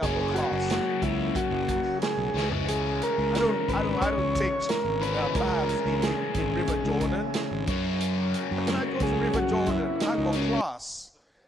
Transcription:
Already playing: tonewheel organ A#4 C#5 C#6
0.02 fingered electric bass F#1, overdriven electric guitar F#2 C#3 F#3 A#3 C#4, transistor combo organ G#4, tonewheel organ G#5, kick, closed hi-hat
0.34 transistor combo organ F#4, closed hi-hat
0.51 fingered electric bass F#1
0.70 snare, closed hi-hat
1.02 fingered electric bass C#2, transistor combo organ E4, kick, closed hi-hat
1.35 transistor combo organ F#4, kick, closed hi-hat
1.50 fingered electric bass F#1
1.68 kick, closed hi-hat
2.02 transistor combo organ G#4, snare, closed hi-hat
2.17 fingered electric bass B1
2.34 fingered electric bass C#2, overdriven electric guitar C#3 E3 G#3 C#4, tonewheel organ G#4 E5, snare
2.52 floor tom
2.68 transistor combo organ G#4, closed hi-hat
3.02 transistor combo organ A#4, closed hi-hat
3.18 fingered electric bass C#2
3.35 snare, closed hi-hat
3.68 fingered electric bass G#1, transistor combo organ B4, kick, closed hi-hat
4.01 transistor combo organ C#5, kick, closed hi-hat
4.18 fingered electric bass C#2
4.35 kick, closed hi-hat
4.69 transistor combo organ A#4, snare, closed hi-hat
4.84 fingered electric bass G#1
5.00 overdriven electric guitar C#3 E3 G#3 C#4, transistor combo organ B4, tonewheel organ G#5, closed hi-hat
5.35 fingered electric bass C#2, transistor combo organ A#4, kick, closed hi-hat
5.69 closed hi-hat
5.85 fingered electric bass C#2
6.02 transistor combo organ G#4, snare, closed hi-hat
6.34 fingered electric bass G#1, kick, closed hi-hat
6.68 kick, closed hi-hat
6.85 fingered electric bass C#2
7.01 kick, closed hi-hat
7.34 snare, closed hi-hat
7.51 fingered electric bass G#1
7.67 overdriven electric guitar F#2 C#3 F#3 A#3 C#4, fingered electric bass F#2, tonewheel organ A#4 F#5 C#6, kick, closed hi-hat
8.01 closed hi-hat
8.34 closed hi-hat
8.51 fingered electric bass F#2
8.67 snare, closed hi-hat
9.00 fingered electric bass C#2, transistor combo organ G#4, kick, closed hi-hat
9.33 transistor combo organ F#4, kick, closed hi-hat
9.51 fingered electric bass F#2
9.66 transistor combo organ E4, kick, closed hi-hat
10.00 transistor combo organ D#4, snare, closed hi-hat
10.18 fingered electric bass C#2
10.32 overdriven electric guitar F#2 C#3 F#3 A#3 C#4, transistor combo organ C#4, tonewheel organ G#5, closed hi-hat

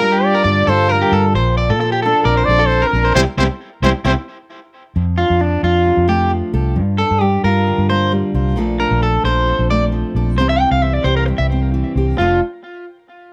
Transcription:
Already playing: steel-string acoustic guitar G2 A#3 D4 F4, fingered electric bass G3, trumpet A#4
0.00 steel-string acoustic guitar G3, clean electric guitar A#4
0.12 clean electric guitar G4
0.25 trumpet D5
0.35 clean electric guitar A#4
0.44 fingered electric bass G2, steel-string acoustic guitar D3, clean electric guitar D5
0.67 fingered electric bass G2, steel-string acoustic guitar F4, clean electric guitar A4, trumpet C5
0.89 steel-string acoustic guitar G3, clean electric guitar A#4, trumpet A#4
1.02 clean electric guitar G4
1.12 fingered electric bass G2, steel-string acoustic guitar D4, clean electric guitar A4
1.34 fingered electric bass A#1, steel-string acoustic guitar A#2, clean electric guitar C5
1.58 clean electric guitar D5
1.70 fingered electric bass A#2, clean electric guitar A4
1.80 steel-string acoustic guitar F3, clean electric guitar A4
1.92 clean electric guitar G4
2.02 steel-string acoustic guitar D4, clean electric guitar A4, trumpet A4
2.23 fingered electric bass A#1, steel-string acoustic guitar F2, trumpet A#4, clean electric guitar D5
2.37 clean electric guitar C5
2.45 fingered electric bass A#1, trumpet D5
2.50 steel-string acoustic guitar A4
2.59 clean electric guitar A4
2.66 trumpet C5
2.71 steel-string acoustic guitar F3
2.82 clean electric guitar A#4
2.87 trumpet A#4
2.93 fingered electric bass A#1, steel-string acoustic guitar D4
3.05 clean electric guitar C5
3.15 fingered electric bass C2, steel-string acoustic guitar E3 G3 C4, clean electric guitar E4 G4 C5, trumpet C5
3.38 fingered electric bass C2, steel-string acoustic guitar E3 G3 C4, clean electric guitar E4 G4 C5, trumpet C5
3.82 fingered electric bass C2, steel-string acoustic guitar E3 G3 C4, clean electric guitar E4 G4 C5, trumpet C5
4.05 fingered electric bass C2, steel-string acoustic guitar E3 G3 C4, clean electric guitar E4 G4 C5, trumpet C5
4.96 steel-string acoustic guitar F2, fingered electric bass F2
5.18 steel-string acoustic guitar D4, clean electric guitar F4
5.30 fingered electric bass F2
5.39 steel-string acoustic guitar F3, clean electric guitar D4
5.63 fingered electric bass F2, steel-string acoustic guitar D4, clean electric guitar F4
5.85 steel-string acoustic guitar C3
5.97 fingered electric bass F2
6.08 steel-string acoustic guitar A3, clean electric guitar G4
6.30 steel-string acoustic guitar F3
6.54 fingered electric bass C2, steel-string acoustic guitar A4
6.76 steel-string acoustic guitar G2, fingered electric bass G2
6.98 steel-string acoustic guitar D4, clean electric guitar A4
7.11 fingered electric bass G2
7.21 steel-string acoustic guitar G3, clean electric guitar G4
7.44 fingered electric bass G2, steel-string acoustic guitar F4, clean electric guitar A#4
7.67 steel-string acoustic guitar D3
7.78 fingered electric bass G2
7.90 steel-string acoustic guitar A#3, clean electric guitar C5
8.12 steel-string acoustic guitar G3
8.34 fingered electric bass C2, steel-string acoustic guitar F4
8.56 fingered electric bass A#1, steel-string acoustic guitar A#2 F3 A3 D4 A4
8.80 steel-string acoustic guitar D4, clean electric guitar A#4
8.91 fingered electric bass A#1
9.02 steel-string acoustic guitar F3, clean electric guitar A4
9.24 fingered electric bass A#1, steel-string acoustic guitar A4, clean electric guitar C5
9.47 steel-string acoustic guitar F2
9.59 fingered electric bass A#1
9.71 steel-string acoustic guitar A3, clean electric guitar D5
9.92 steel-string acoustic guitar F3
10.15 fingered electric bass A#1, steel-string acoustic guitar A4
10.37 fingered electric bass C2, steel-string acoustic guitar C3 E3 C4 E4, clean electric guitar C5
10.41 steel-string acoustic guitar G4
10.49 clean electric guitar E5
10.60 steel-string acoustic guitar E4, clean electric guitar G5
10.71 fingered electric bass C2, clean electric guitar F5
10.82 steel-string acoustic guitar E3, clean electric guitar E5
10.93 clean electric guitar D5
11.04 fingered electric bass C2, steel-string acoustic guitar G4, clean electric guitar C5
11.17 clean electric guitar A#4
11.26 steel-string acoustic guitar G2, muted clean electric guitar stroke
11.38 fingered electric bass C2, clean electric guitar E5
11.52 steel-string acoustic guitar C4
11.74 steel-string acoustic guitar E3
11.95 fingered electric bass C2, steel-string acoustic guitar G4
12.18 fingered electric bass F1, steel-string acoustic guitar F2 F3 A3 D4, clean electric guitar F4
12.22 steel-string acoustic guitar A4

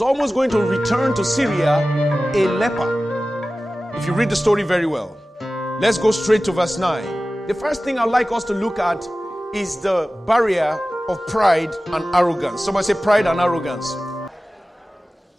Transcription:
0.20 high woodblock, low woodblock
0.34 dizi A#5
0.38 dizi F5 G5
0.44 dizi C5 D5
0.50 guzheng A#2, cello A#2, dizi A#4, hammered dulcimer A#4, xiao A#4
0.83 high woodblock
0.96 hammered dulcimer C5 D5
1.16 xiao A#4, hammered dulcimer A#4
1.41 dizi F5
1.45 guzheng D3, cello D3, dizi D5, xiao D5, hammered dulcimer D5, low woodblock
1.95 dizi D5, hammered dulcimer D5
2.11 cello C3, xiao C5, hammered dulcimer C5, dizi C5, high woodblock
2.43 guzheng A#2, cello A#2, xiao A#4, dizi A#4, hammered dulcimer A#4
2.76 high woodblock, low woodblock
3.10 xiao C5, dizi C5, hammered dulcimer C5
3.42 xiao D5, high woodblock
3.50 xiao F5
3.58 xiao D5
3.67 xiao F5
3.74 xiao D5
3.82 xiao F5
3.90 cello D3, xiao D5, dizi D5, hammered dulcimer D5
4.10 low woodblock
5.35 xiao D5
5.40 guzheng C3, xiao C5, hammered dulcimer C5
6.06 hammered dulcimer A#4, xiao A#4
6.39 xiao A#4
6.47 xiao C5
6.55 xiao A#4
6.63 xiao C5
6.70 xiao A#4
6.78 xiao C5
6.85 xiao A#4, hammered dulcimer A#4
7.01 guzheng G3, xiao G4
7.06 hammered dulcimer G4
7.67 xiao A#4
8.00 xiao A#4, hammered dulcimer A#4
8.32 xiao A#4, hammered dulcimer A#4
8.65 xiao G4, hammered dulcimer G4
8.90 xiao G4
8.97 xiao F4, hammered dulcimer F4
9.23 hammered dulcimer A#4
9.30 hammered dulcimer G4, xiao G4
10.58 xiao C5, hammered dulcimer C5
10.90 xiao A#4, hammered dulcimer A#4
11.86 guzheng F3, xiao F4, hammered dulcimer F4
12.37 hammered dulcimer F4
12.51 xiao G4, hammered dulcimer G4
12.85 xiao A#4, hammered dulcimer A#4
13.17 guzheng C3, xiao C5, hammered dulcimer C5
13.70 hammered dulcimer C5
13.84 xiao D5, hammered dulcimer D5
13.90 xiao C5
13.99 hammered dulcimer D5, xiao D5

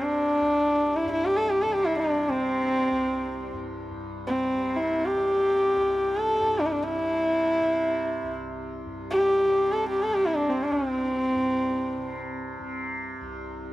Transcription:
Already playing: tanpura C2 G2 C3
0.02 sarangi D4
0.40 tanpura C2
0.96 sarangi E4
1.04 tanpura G2
1.11 sarangi E4
1.25 sarangi G4
1.37 sarangi A4
1.50 sarangi G4
1.61 sarangi A4
1.66 tanpura C3
1.73 sarangi G4
1.85 sarangi E4
1.99 sarangi D4
2.29 tanpura C3, sarangi C4
2.91 tanpura C2
3.53 tanpura G2
3.90 tanpura G2
4.27 sarangi C4
4.53 tanpura C3
4.76 sarangi E4
5.06 sarangi G4
5.15 tanpura C3
5.76 tanpura C2
6.17 sarangi A4
6.40 tanpura G2
6.59 sarangi D4
6.66 sarangi E4
6.72 sarangi D4
6.83 sarangi E4
6.99 tanpura C3
7.61 tanpura C3
8.23 tanpura C2
8.86 tanpura G2
9.11 sarangi G4
9.47 tanpura C3
9.72 sarangi A4
9.89 sarangi G4
10.03 sarangi A4
10.08 tanpura C3
10.14 sarangi G4
10.25 sarangi E4
10.36 sarangi D4
10.49 sarangi C4
10.63 sarangi D4
10.71 tanpura C2, sarangi C4
11.34 tanpura G2
11.97 tanpura C3
12.59 tanpura C3
13.21 tanpura C2

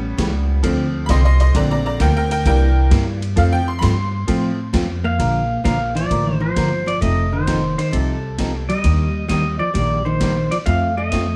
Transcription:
Already playing: upright bass A1, honky-tonk piano G3 B3 C#4
0.18 upright bass C#2, hollow-body jazz guitar C#3 E3 A3 C#4 G4, kick, snare, hi-hat pedal, ride
0.63 upright bass D2, hollow-body jazz guitar D3 F3 C4 D4 A4, honky-tonk piano F3 A3 C4, kick, ride
1.06 upright bass C2, hollow-body jazz guitar D3 F3, honky-tonk piano D#5 B5, kick, snare, hi-hat pedal, ride
1.10 hollow-body jazz guitar C4 D4 A4, honky-tonk piano C6
1.25 honky-tonk piano D#5 C6
1.40 honky-tonk piano D#5 C6, ride
1.54 upright bass A#1, hollow-body jazz guitar D3 F3 A#3 D4 A4, honky-tonk piano D3 A3 C4 D5 A#5, kick, ride
1.71 honky-tonk piano D5 A#5
1.86 honky-tonk piano D5 A#5
2.00 upright bass D2, hollow-body jazz guitar D3 F3 A#3 D4 A4, honky-tonk piano A#4 G5, kick, snare, hi-hat pedal, ride
2.16 honky-tonk piano A#4 G5
2.31 honky-tonk piano A#4 G5, ride
2.45 upright bass C2, hollow-body jazz guitar C3 G3 A#3 E4 G4, honky-tonk piano E3 A#3 D4 A#4 G5, kick, ride
2.90 upright bass G2, hollow-body jazz guitar C3 G3 A#3 E4 G4, kick, snare, hi-hat pedal, ride
3.22 ride
3.36 upright bass F2, hollow-body jazz guitar F3 A3 C4 F4 A4, honky-tonk piano F3 A3 C4 F5, kick, ride
3.52 honky-tonk piano G5
3.68 honky-tonk piano C6
3.79 upright bass G2, hollow-body jazz guitar F3 A3 C4 F4, honky-tonk piano B5, kick, snare, hi-hat pedal, ride
3.83 hollow-body jazz guitar A4, honky-tonk piano C6
4.27 upright bass A2, hollow-body jazz guitar F3 A3 C4 F4 A4, honky-tonk piano F3 A3 C4, kick, ride
4.73 upright bass F2, hollow-body jazz guitar F3 A3 C4 F4 A4, kick, snare, hi-hat pedal, ride
5.04 hollow-body jazz guitar A#3, pedal steel guitar F5
5.19 upright bass A#1, hollow-body jazz guitar D3 F3 A#3 D4 A#4, kick, ride
5.64 upright bass A#1, hollow-body jazz guitar D3 F3 A#3 D4 A#4, pedal steel guitar F5, kick, snare, hi-hat pedal, ride
5.95 hollow-body jazz guitar F3, pedal steel guitar D5, ride
6.10 upright bass A1, hollow-body jazz guitar D3 F3 A#3 D4 A#4, kick, ride
6.40 hollow-body jazz guitar F3, pedal steel guitar C5
6.56 upright bass G1, hollow-body jazz guitar D3 F3 A#3 D4 A#4, kick, snare, hi-hat pedal, ride
6.86 hollow-body jazz guitar F3, pedal steel guitar D5, ride
7.01 upright bass F1, hollow-body jazz guitar F3 A3 C4 D#4 A4, pedal steel guitar D#5, kick, ride
7.32 hollow-body jazz guitar D#3, pedal steel guitar C5
7.47 hollow-body jazz guitar F3 C4 D#4 A4, kick, snare, hi-hat pedal, ride
7.78 hollow-body jazz guitar D#3, pedal steel guitar C5, ride
7.92 upright bass C2, hollow-body jazz guitar C3 F3 C4 D#4 A4, pedal steel guitar A4, kick, ride
8.38 hollow-body jazz guitar F3 C4 D#4 A4, kick, snare, hi-hat pedal, ride
8.69 hollow-body jazz guitar G3, pedal steel guitar D#5, ride
8.84 upright bass D#2, hollow-body jazz guitar D#3 G3 A#3 D4 G4, kick, ride
9.28 hollow-body jazz guitar D#3 G3 A#3 D4 G4, pedal steel guitar D#5, kick, snare, hi-hat pedal, ride
9.59 hollow-body jazz guitar F3, pedal steel guitar D5
9.74 upright bass A#1, hollow-body jazz guitar D#3 G3 A#3 D4 G4, pedal steel guitar D5, kick, ride
10.05 hollow-body jazz guitar D#3, pedal steel guitar C5
10.20 hollow-body jazz guitar D#3 G3 A#3 D4 G4, kick, snare, hi-hat pedal, ride
10.51 hollow-body jazz guitar F3, pedal steel guitar D5, ride
10.66 upright bass F2, hollow-body jazz guitar F3 A3 C4 F4 A4, pedal steel guitar F5, kick, ride
10.97 hollow-body jazz guitar A3, pedal steel guitar D#5
11.12 hollow-body jazz guitar F3 A3 C4 F4 A4, kick, snare, hi-hat pedal, ride

